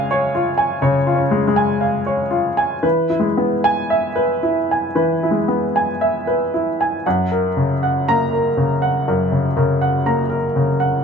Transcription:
0.00 0.80 C#3 medium
0.00 1.31 G#3 medium
0.00 1.15 C#4 medium
0.00 0.35 F4 medium
0.00 0.11 C#5 medium
0.00 0.26 F5 medium
0.00 0.58 G#5 medium
0.11 0.50 C#5 medium
0.35 0.74 F4 medium
0.58 0.97 G#5 medium
0.82 2.79 C#3 medium
0.82 1.21 C#5 medium
1.07 1.46 F4 medium
1.15 1.68 C#4 medium
1.31 1.46 G#3 medium
1.48 2.01 G#3 medium
1.56 1.96 G#5 medium
1.81 2.21 F5 medium
2.06 2.47 C#5 medium
2.31 2.73 F4 soft
2.57 2.84 G#5 medium
2.83 4.91 E3 medium
2.83 3.26 B4 medium
3.10 3.53 E4 soft
3.20 3.76 G#3 soft
3.37 3.80 B3 soft
3.64 4.06 G#5 medium
3.90 4.33 E5 medium
4.16 4.58 B4 medium
4.43 4.85 E4 soft
4.71 5.13 G#5 soft
4.95 7.01 E3 medium
4.95 5.38 B4 medium
5.23 5.64 E4 soft
5.31 5.86 G#3 soft
5.48 5.90 B3 medium
5.76 6.17 G#5 medium
6.01 6.43 E5 medium
6.27 6.69 B4 soft
6.54 6.95 E4 soft
6.81 7.06 G#5 soft
7.06 9.04 F#2 medium
7.06 7.47 F#5 medium
7.32 7.72 A#4 soft
7.57 8.38 C#3 soft
7.83 8.23 F#5 soft
8.08 8.88 A#3 soft
8.08 8.48 A#5 medium
8.33 8.73 A#4 soft
8.57 8.97 C#3 soft
8.82 9.22 F#5 soft
9.08 11.01 F#2 soft
9.08 9.47 A#4 medium
9.32 9.55 C#3 soft
9.57 10.36 C#3 soft
9.57 9.96 A#4 medium
9.81 10.21 F#5 medium
10.06 10.85 A#3 soft
10.06 10.46 A#5 soft
10.30 10.70 A#4 medium
10.56 10.95 C#3 soft
10.80 11.04 F#5 soft

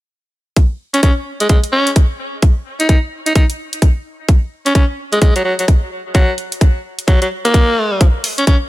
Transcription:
0.56 kick loud
0.56 closed hi-hat medium
0.94 1.00 C#4 medium
0.94 closed hi-hat medium
1.03 1.12 C#4 medium
1.03 kick loud
1.03 closed hi-hat medium
1.40 1.46 G#3 medium
1.40 closed hi-hat soft
1.49 1.59 G#3 medium
1.49 kick loud
1.49 closed hi-hat medium
1.64 closed hi-hat medium
1.73 1.90 C#4 medium
1.87 closed hi-hat soft
1.96 kick loud
1.96 closed hi-hat medium
2.42 kick loud
2.42 closed hi-hat medium
2.80 2.86 D#4 medium
2.80 closed hi-hat soft
2.89 2.98 D#4 medium
2.89 kick loud
2.89 closed hi-hat medium
3.26 3.32 D#4 medium
3.26 closed hi-hat soft
3.35 3.45 D#4 medium
3.35 kick loud
3.35 closed hi-hat medium
3.50 closed hi-hat medium
3.73 closed hi-hat soft
3.82 kick loud
3.82 closed hi-hat medium
4.29 kick loud
4.29 closed hi-hat medium
4.66 4.72 C#4 medium
4.66 closed hi-hat soft
4.75 4.84 C#4 medium
4.75 kick loud
4.75 closed hi-hat medium
5.13 5.18 G#3 medium
5.13 closed hi-hat soft
5.22 5.31 G#3 medium
5.22 kick loud
5.22 closed hi-hat medium
5.36 5.43 F#3 medium
5.36 closed hi-hat soft
5.45 5.54 F#3 medium
5.59 5.65 F#3 medium
5.59 closed hi-hat soft
5.68 kick loud
5.68 closed hi-hat medium
6.15 6.32 F#3 medium
6.15 kick loud
6.15 closed hi-hat medium
6.38 closed hi-hat soft
6.52 closed hi-hat soft
6.61 kick loud
6.61 closed hi-hat medium
6.99 closed hi-hat soft
7.08 7.17 F#3 medium
7.08 kick loud
7.08 closed hi-hat medium
7.22 7.28 F#3 medium
7.22 closed hi-hat soft
7.45 8.06 A#3 medium
7.45 closed hi-hat soft
7.54 kick loud
7.54 closed hi-hat medium
8.01 kick loud
8.01 closed hi-hat medium
8.24 open hi-hat loud
8.38 8.44 C#4 medium
8.38 closed hi-hat soft
8.47 8.56 C#4 medium
8.47 kick loud
8.47 closed hi-hat medium

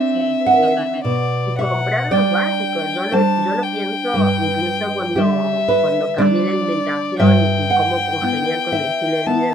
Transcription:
0.00 1.01 C4 soft
0.00 1.01 D4 soft
0.00 0.42 F#4 soft
0.00 1.04 E5 soft
0.46 1.55 F#5 medium
1.04 2.08 B2 soft
1.04 1.58 D5 soft
1.59 2.09 E5 soft
1.59 2.13 F#5 soft
2.11 3.09 G3 soft
2.11 3.09 D4 soft
2.11 3.08 D5 medium
2.11 3.15 G5 soft
3.12 4.11 G3 soft
3.12 4.11 D4 soft
3.12 4.11 C5 medium
3.12 3.65 A5 soft
3.63 5.20 G5 soft
4.14 5.15 G2 soft
4.14 5.13 B4 medium
5.16 6.16 G3 soft
5.16 6.16 D4 soft
5.16 5.66 G4 medium
5.16 6.23 E5 soft
5.68 6.18 B4 medium
6.18 7.17 G3 soft
6.18 7.17 D4 soft
6.18 7.17 D5 medium
6.18 7.22 D5 soft
7.20 8.19 G2 soft
7.20 7.69 E5 medium
7.20 9.28 G5 medium
7.70 8.69 F#5 medium
8.22 9.23 B3 soft
8.22 9.23 E4 soft
8.72 9.53 E5 medium
9.26 9.53 B3 soft
9.26 9.53 E4 soft
9.26 9.53 A5 medium

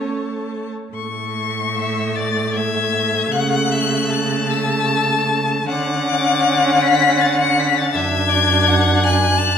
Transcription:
0.00 0.68 A3 medium
0.00 0.72 C#5 soft
0.00 0.68 A5 medium
0.93 3.29 A2 medium
0.93 5.64 A3 medium
0.93 2.17 C#6 medium
1.76 2.18 E5 medium
2.15 2.58 D5 medium
2.15 2.54 A6 medium
2.54 3.34 E5 medium
2.54 3.33 G#6 loud
3.32 5.64 C#3 medium
3.32 3.73 F#5 medium
3.32 4.52 F#6 loud
3.71 4.11 E5 medium
4.10 5.68 A5 medium
4.51 5.30 E6 medium
5.68 7.95 D3 medium
5.68 7.90 C#4 medium
5.68 7.91 F#5 loud
5.68 6.83 D6 loud
6.82 7.22 B6 loud
7.20 7.39 A6 loud
7.41 7.61 C#7 loud
7.60 7.79 B6 loud
7.78 7.97 A6 loud
7.93 9.57 F#2 medium
7.93 9.57 D4 medium
7.93 8.31 E5 medium
7.93 9.05 G#6 loud
8.29 8.69 D5 medium
8.67 9.05 F#5 medium
9.03 9.40 G#5 medium
9.03 9.57 F#6 loud
9.38 9.57 A5 loud

